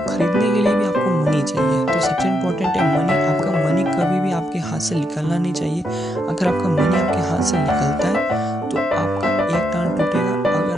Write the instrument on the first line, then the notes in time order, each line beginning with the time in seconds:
upright piano
Already playing: C5 E5
0.06 G3 B3 D4
0.20 B4 D5
0.34 B2 G4 B4
0.66 G3 B3 D4 B4 D5
0.95 B2 G4 C5
1.27 G3 B3 D4 B4 D5
1.57 C3 A4 C5
1.88 E3 A3 E4 C5 E5
2.03 D5 F#5
2.18 C3 E5 G5
2.49 E3 A3 E4
2.64 F#5 A5
2.78 C#3 E4 E5 G5
2.93 D5 F#5
3.09 D3 F#4 C#5 E5
3.39 E3 G4
3.54 C#5 E5
3.69 C#3 E4
3.86 E5 G5
4.01 D3 D5 F#5
4.31 A3 D4
4.63 A2
4.94 A3 D4
5.24 D3
5.54 A3 D4
5.85 A2 F#4 B4
6.15 A3 D4 A4 C5
6.45 G2 B3 G4 B4
6.78 E2 G3 B4 D5
6.93 C5 E5
7.08 F#2 A3 D5 F#5
7.38 E2 G3
7.54 E5 G5
7.68 D2 D5 F#5
7.99 A3 C4 D4 B4 D5
8.15 C5 E5
8.30 A2 D5 F#5
8.61 A3 C4 D4
8.76 C5 E5
8.91 G2 B4 D5
9.23 G3 B3 D4 C5 E5
9.39 B4 D5
9.53 D2 C5 E5
9.84 G3 B3 D4
9.99 B4 D5
10.15 B2 G4 B4
10.45 G3 B3 D4 B4 D5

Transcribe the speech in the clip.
खरीदने के लिए भी आपको मनी चाहिए। तो सबसे इम्पोर्टेंट है मनी आपका मनी कभी भी आपके हाथ से निकलना नहीं चाहिए। अगर आपका मनी आपके हाथ से निकलता है तो आपका एक टांग टूटेगा। अगर